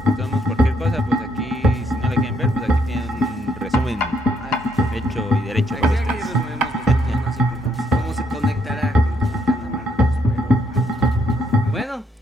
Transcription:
0.06 taiko low-mid medium
0.06 taiko high medium
0.06 high woodblock medium
0.20 taiko low-mid medium
0.32 taiko low-mid medium
0.32 taiko high medium
0.32 high woodblock soft
0.46 taiko low-mid medium
0.46 taiko high medium
0.46 high woodblock soft
0.59 taiko loud
0.59 taiko low-mid medium
0.59 taiko high medium
0.59 high woodblock medium
0.85 taiko low-mid medium
0.85 taiko high medium
0.85 high woodblock soft
0.98 taiko low-mid medium
0.98 taiko high medium
0.98 high woodblock soft
1.12 taiko high medium
1.12 high woodblock medium
1.38 taiko high medium
1.38 high woodblock soft
1.51 taiko high soft
1.51 high woodblock soft
1.64 taiko loud
1.64 taiko low-mid medium
1.64 taiko mid medium
1.64 taiko high medium
1.64 high woodblock medium
1.90 taiko high soft
1.90 high woodblock soft
2.03 taiko low-mid medium
2.03 taiko mid medium
2.03 taiko high medium
2.03 high woodblock soft
2.16 taiko low-mid medium
2.16 taiko mid medium
2.16 taiko high medium
2.16 high woodblock soft
2.30 taiko low-mid medium
2.30 taiko mid medium
2.43 taiko low-mid loud
2.43 taiko mid medium
2.43 taiko high soft
2.43 high woodblock soft
2.56 taiko high medium
2.56 high woodblock soft
2.69 taiko medium
2.69 taiko high medium
2.69 high woodblock medium
2.95 taiko high medium
2.95 high woodblock soft
3.09 high woodblock soft
3.21 taiko high medium
3.21 high woodblock medium
3.48 taiko high medium
3.48 high woodblock soft
3.61 taiko high medium
3.61 high woodblock soft
3.73 taiko rim medium
3.73 taiko medium
3.73 taiko high medium
3.73 high woodblock medium
4.01 taiko rim medium
4.01 high woodblock soft
4.13 taiko high medium
4.13 high woodblock soft
4.26 taiko low-mid loud
4.26 taiko high medium
4.26 high woodblock medium
4.52 taiko rim medium
4.52 taiko high medium
4.52 high woodblock soft
4.65 taiko high medium
4.65 high woodblock soft
4.78 taiko medium
4.78 taiko low-mid medium
4.78 taiko high medium
4.78 high woodblock medium
5.04 taiko low-mid medium
5.04 taiko high medium
5.04 high woodblock soft
5.18 taiko low-mid medium
5.18 taiko high soft
5.18 high woodblock soft
5.31 taiko low-mid medium
5.31 taiko high medium
5.31 high woodblock medium
5.57 taiko low-mid loud
5.57 taiko high medium
5.70 taiko high soft
5.70 high woodblock soft
5.83 taiko rim medium
5.83 taiko loud
5.83 taiko high medium
5.83 high woodblock medium
6.09 taiko rim medium
6.09 taiko high soft
6.09 high woodblock soft
6.22 taiko high soft
6.22 high woodblock soft
6.35 taiko mid medium
6.35 taiko high medium
6.35 high woodblock medium
6.61 taiko rim medium
6.61 taiko high soft
6.61 high woodblock soft
6.74 taiko high medium
6.74 high woodblock soft
6.87 taiko loud
6.87 taiko mid medium
6.87 taiko high medium
6.87 high woodblock medium
7.14 taiko mid medium
7.14 taiko high soft
7.14 high woodblock soft
7.26 taiko mid medium
7.26 taiko high soft
7.26 high woodblock soft
7.40 taiko mid loud
7.40 taiko high medium
7.40 high woodblock medium
7.65 taiko mid loud
7.65 taiko high soft
7.79 taiko high soft
7.79 high woodblock soft
7.91 taiko loud
7.91 taiko low-mid medium
7.91 taiko high medium
7.91 high woodblock medium
8.18 taiko high soft
8.18 high woodblock soft
8.31 taiko high soft
8.31 high woodblock soft
8.43 taiko low-mid medium
8.43 taiko high medium
8.43 high woodblock soft
8.56 taiko low-mid medium
8.69 taiko low-mid medium
8.69 taiko high medium
8.69 high woodblock soft
8.83 taiko low-mid medium
8.83 taiko high medium
8.83 high woodblock soft
8.95 taiko loud
8.95 taiko low-mid medium
8.95 taiko high medium
8.95 high woodblock medium
9.21 taiko low-mid medium
9.21 taiko high medium
9.21 high woodblock soft
9.34 taiko low-mid medium
9.34 taiko high soft
9.34 high woodblock soft
9.48 taiko high medium
9.48 high woodblock medium
9.73 taiko high medium
9.73 high woodblock soft
9.86 taiko high medium
9.86 high woodblock soft
9.99 taiko loud
9.99 taiko low-mid medium
9.99 taiko mid medium
9.99 taiko high medium
9.99 high woodblock medium
10.25 taiko low-mid medium
10.25 taiko mid medium
10.25 taiko high medium
10.38 taiko high medium
10.38 high woodblock soft
10.50 taiko low-mid loud
10.50 taiko mid medium
10.50 taiko high medium
10.50 high woodblock soft
10.76 taiko low-mid medium
10.76 taiko mid medium
10.76 taiko high medium
10.76 high woodblock soft
10.89 taiko high medium
10.89 high woodblock soft
11.02 taiko medium
11.02 taiko low-mid medium
11.02 taiko mid medium
11.02 taiko high medium
11.02 high woodblock medium
11.15 taiko low-mid medium
11.15 taiko mid medium
11.27 taiko low-mid medium
11.27 taiko mid medium
11.27 taiko high medium
11.27 high woodblock soft
11.40 taiko high medium
11.40 high woodblock soft
11.53 taiko low-mid medium
11.53 taiko mid medium
11.53 taiko high medium
11.53 high woodblock medium
11.66 taiko low-mid medium
11.66 taiko mid medium
11.79 taiko high medium

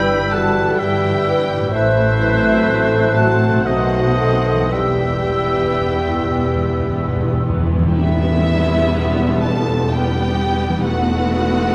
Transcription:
0.00 0.69 G1 medium
0.00 0.69 G2 medium
0.00 1.69 G2 medium
0.00 0.31 E3 soft
0.00 0.76 G3 medium
0.00 1.71 B3 soft
0.00 0.18 E4 medium
0.00 0.31 E4 medium
0.00 2.75 E4 soft
0.00 0.31 B4 medium
0.00 0.75 B4 medium
0.00 1.76 B4 soft
0.00 0.35 G5 medium
0.00 0.32 B5 medium
0.00 0.51 E6 medium
0.32 1.25 E3 medium
0.32 1.25 E4 medium
0.32 0.78 F#4 medium
0.32 0.80 A4 medium
0.32 0.81 F#5 medium
0.32 0.79 A5 medium
0.78 1.63 G1 medium
0.78 1.63 G2 medium
0.78 1.73 G3 medium
0.78 1.27 G4 medium
0.78 1.75 G4 medium
0.78 1.72 B4 medium
0.78 1.47 E5 medium
0.78 1.72 G5 medium
0.78 1.72 E6 medium
1.27 1.74 E3 soft
1.27 1.74 E4 soft
1.27 1.74 B4 medium
1.56 3.62 A2 medium
1.61 3.51 A3 soft
1.65 4.72 F#4 soft
1.70 3.60 C5 soft
1.70 2.19 C5 medium
1.70 3.13 C5 medium
1.70 3.62 C5 medium
1.70 3.62 F#6 medium
1.74 2.58 A1 medium
1.74 2.58 A2 medium
1.74 3.63 A3 medium
1.74 3.15 E4 medium
1.74 3.14 E5 medium
2.20 3.15 F#3 medium
2.20 3.15 C4 medium
2.20 2.68 B4 medium
2.66 3.55 A1 medium
2.66 3.55 A2 medium
2.66 3.15 A4 medium
3.14 3.66 F#3 soft
3.14 3.66 C4 soft
3.14 3.63 F#4 medium
3.14 3.68 F#5 medium
3.14 3.66 A5 medium
3.20 3.67 A4 medium
3.48 4.67 B2 soft
3.53 4.69 A3 soft
3.57 4.71 D#4 soft
3.61 4.73 A3 medium
3.61 4.16 F#4 medium
3.61 4.73 C5 soft
3.61 4.71 C5 medium
3.61 4.68 F#5 medium
3.66 4.58 B1 medium
3.66 4.58 B2 medium
3.66 4.16 D#3 medium
3.66 4.16 C4 soft
3.66 4.72 F#4 medium
3.66 4.73 D#5 medium
3.66 4.71 D#6 medium
4.16 4.70 D#3 soft
4.16 4.70 C4 soft
4.16 4.71 A4 medium
4.53 7.78 E3 medium
4.57 7.82 G3 soft
4.62 7.87 E4 soft
4.66 5.67 E2 medium
4.66 7.91 B4 soft
4.66 7.61 B4 medium
4.70 5.67 E1 medium
4.70 4.78 E2 soft
4.70 7.62 G3 medium
4.70 7.44 G4 medium
4.70 7.41 G4 medium
4.70 7.44 E5 medium
4.70 7.43 G5 medium
4.70 7.58 E6 medium
4.79 4.87 E2 soft
4.88 4.95 E2 soft
4.96 5.04 E2 soft
5.05 5.14 E2 soft
5.15 5.21 E2 soft
5.23 5.29 E2 soft
5.23 6.32 E3 medium
5.23 6.32 B3 soft
5.30 5.38 E2 soft
5.39 5.45 E2 soft
5.46 5.54 E2 soft
5.55 5.62 E2 soft
5.63 5.70 E2 soft
5.71 5.79 E2 soft
5.80 6.76 E1 medium
5.80 6.75 E2 medium
5.80 5.86 E2 soft
5.88 5.96 E2 soft
5.97 6.04 E2 soft
6.05 6.12 E2 soft
6.22 6.28 E2 soft
6.30 6.37 E2 soft
6.30 7.41 B3 soft
6.34 7.41 E3 soft
6.38 6.45 E2 medium
6.46 6.54 E2 medium
6.55 6.63 E2 medium
6.64 6.70 E2 medium
6.72 6.78 E2 medium
6.79 6.88 E2 medium
6.87 7.84 E1 medium
6.87 7.84 E2 medium
6.87 6.97 E2 medium
6.98 7.06 E2 medium
7.08 7.15 E2 medium
7.16 7.23 E2 medium
7.24 7.32 E2 medium
7.33 7.41 E2 medium
7.42 7.48 E2 medium
7.42 7.96 E3 soft
7.42 7.96 B3 soft
7.49 7.58 E2 medium
7.59 7.67 E2 medium
7.68 7.74 E2 medium
7.76 7.82 E2 medium
7.76 10.67 E3 medium
7.83 7.91 E2 medium
7.83 10.82 G3 medium
7.88 10.85 E4 medium
7.92 10.81 E1 medium
7.92 10.81 E2 medium
7.92 10.80 B4 soft
7.92 9.40 E5 loud
7.97 9.88 G3 medium
7.97 9.88 B3 medium
7.97 9.40 E4 medium
7.97 tam-tam medium
9.44 9.92 A4 medium
9.44 9.91 A5 medium
9.91 10.83 G3 medium
9.91 10.83 B3 medium
9.91 10.86 G4 medium
9.91 10.86 G5 medium
10.68 11.75 E3 medium
10.73 11.75 A3 medium
10.77 11.75 D#4 soft
10.81 11.75 E2 medium
10.81 11.75 A3 medium
10.81 11.75 B3 medium
10.81 11.75 B4 soft
10.81 11.75 F#5 loud
10.86 11.75 E1 medium
10.86 11.75 F#4 medium

